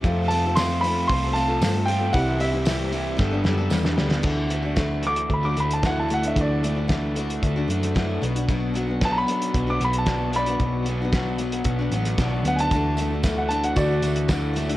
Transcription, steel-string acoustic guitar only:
X:1
M:4/4
L:1/16
Q:1/4=114
K:Dmix
V:1 name="Steel-string acoustic guitar"
[=F,C=FA]2 [F,CFA] [CFA] [F,CFA]2 [F,CFA]3 [CFA] [F,CFA] [CFA] [F,CFA] [CFA] [F,CFA] [CFA] | [C,E,CEG]2 [E,CEG] [CEG] [C,E,CEG]2 [E,CEG]2 [G,B,DA] [B,DA] [G,B,DA] [B,DA] [G,B,DA] [B,DA] [G,B,DA]2 | [D,E,A,DF]2 [E,A,DF] [A,DF] [D,E,A,DF]2 [E,A,DF]3 [A,DF] [E,A,DF]2 [D,E,A,DF]2 [E,A,DF] [A,DF] | [D,E,A,DF]2 [E,A,DF] [A,DF] [D,E,A,DF]2 [E,A,DF]3 [A,DF] [E,A,DF]2 [D,E,A,DF]2 [F,B,DF] [B,DF] |
[B,,F,B,DF]2 [F,B,DF] [B,DF] [B,,F,B,DF]2 [F,B,DF]3 [B,DF] [F,B,DF]2 [B,,F,B,DF]2 [F,B,DF] [B,DF] | [B,,F,B,DF]2 [F,B,DF] [B,DF] [B,,F,B,DF]2 [F,B,DF]3 [B,DF] [F,B,DF]2 [B,,F,B,DF]2 [F,B,DF] [B,DF] | [D,E,A,DF]2 [E,A,DF] [A,DF] [D,E,A,DF]2 [E,A,DF]3 [A,DF] [E,A,DF]2 [D,E,A,DF]2 [E,A,DF] [A,DF] |]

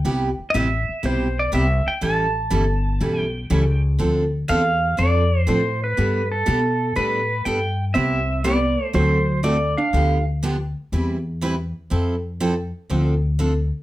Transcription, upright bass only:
X:1
M:4/4
L:1/8
Q:"Swing" 1/4=121
K:C
V:1 name="Upright bass" clef=bass
C,, z A,,, z B,,,2 C,, z | A,,,2 G,,,2 B,,,2 ^C,,2 | D,,2 E,,2 F,,2 A,,2 | G,,2 B,,2 A,,2 G,,2 |
C,,4 D,,4 | D,,4 E,,4 | F,,4 D,,4 |]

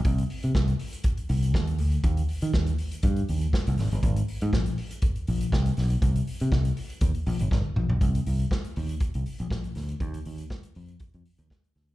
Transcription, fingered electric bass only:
X:1
M:4/4
L:1/16
Q:1/4=120
K:Cm
V:1 name="Fingered electric bass" clef=bass
C,,2 z C, C,,2 z4 C,,2 E,,2 D,,2 | E,,2 z E, E,,2 z2 G,,2 E,,2 z C,, A,,, G,,, | A,,,2 z A,, B,,,2 z4 B,,,2 C,,2 =B,,,2 | C,,2 z C, C,,2 z2 E,, z B,,, G,,, G,,, z B,,, =B,,, |
C,,2 C,,2 z2 E,,2 z C,, z B,,, B,,,2 D,,2 | E,,2 E,,2 z2 F,,2 z F,, z E,, z2 D,,2 |]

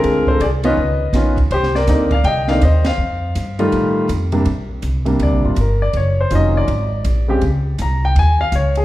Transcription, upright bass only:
X:1
M:4/4
L:1/8
Q:"Swing" 1/4=162
K:Bb
V:1 name="Upright bass" clef=bass
D,,2 C,,2 _D,,2 B,,,2 | C,,2 D,,2 C,,2 E,,2 | F,,2 G,,2 A,,2 F,,2 | B,,,2 C,,2 (3D,, B,,, G,,, G,,,2 |
_G,,,2 F,,,2 _A,,,2 B,,,2 | _D,,2 C,,2 E,,2 D,,2 |]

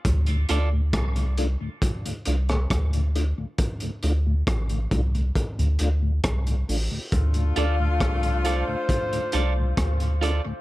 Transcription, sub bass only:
X:1
M:4/4
L:1/16
Q:1/4=68
K:Dm
V:1 name="Sub bass" clef=bass
D,,2 D,,2 C,,3 z3 C,,2 D,,3 z | z2 D,,2 A,,,2 C,,2 z D,, D,,2 C,,2 A,,, z | D,,2 D,,2 C,,3 z3 C,,2 D,,3 z |]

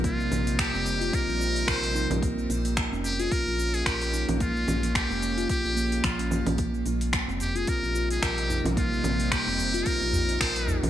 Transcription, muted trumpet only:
X:1
M:4/4
L:1/16
Q:"Swing 16ths" 1/4=110
K:Cphr
V:1 name="Muted trumpet"
F4 G4 B4 c3 z | z6 G A B3 A G3 z | F4 G4 G4 F3 z | z6 G A B3 A G3 z |
F4 G4 B4 c3 z |]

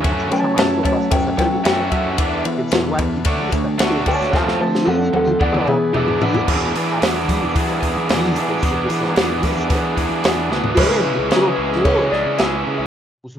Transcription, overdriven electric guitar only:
X:1
M:4/4
L:1/8
Q:1/4=112
K:Emix
V:1 name="Overdriven electric guitar"
[A,CF] [A,C] [A,C] [A,C] [A,C] [A,C] [A,CF] [A,CF] | [E,B,D] [E,B,] [E,B,] [E,B,] [A,DF] [A,D] [A,DF] [A,DF] | [A,=C=F] [A,C] [A,C] [A,C] [E,B,D] [E,B,] [E,B,D] [E,B,D] | [E,B,DG] [B,DG] [E,B,DG]2 [E,B,DG] [B,DG] [E,B,DG] [B,DG] |
[E,B,DG] [B,DG] [E,B,DG]2 [E,B,DG] [B,DG] [E,B,DG] [B,DG] | [E,G,CG] [G,CG] [E,G,CG] [G,CG]2 [G,CG] [E,G,CG]2 |]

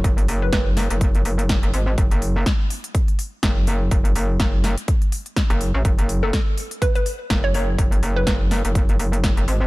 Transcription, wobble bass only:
X:1
M:4/4
L:1/16
Q:"Swing 16ths" 1/4=124
K:F#m
V:1 name="Wobble bass" clef=bass
F,,,2 F,,,2 F,,,3 F,,,3 F,,,3 F,,, G,,,2 | F,,, F,,,3 z8 F,,,4 | F,,,2 F,,,2 F,,,3 z6 F,,,2 A,,, | F,,, F,,,3 z8 F,,,4 |
F,,,2 F,,,2 F,,,3 F,,,3 F,,,3 F,,, G,,,2 |]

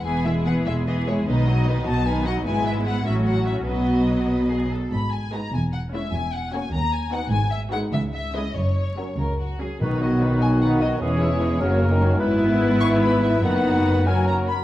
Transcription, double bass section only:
X:1
M:6/8
L:1/8
Q:3/8=99
K:E
V:1 name="Double bass section" clef=bass
E,,,3 E,,,3 | B,,,3 B,,,3 | G,,,3 A,,,3 | B,,,4- B,,, z |
[K:B] G,,,3 E,,,3 | E,,,3 D,,3 | G,,,3 C,,3 | F,,,3 C,,3 |
B,,,6 | E,,,3 F,,,3 | G,,,6 | F,,,4- F,,, z |]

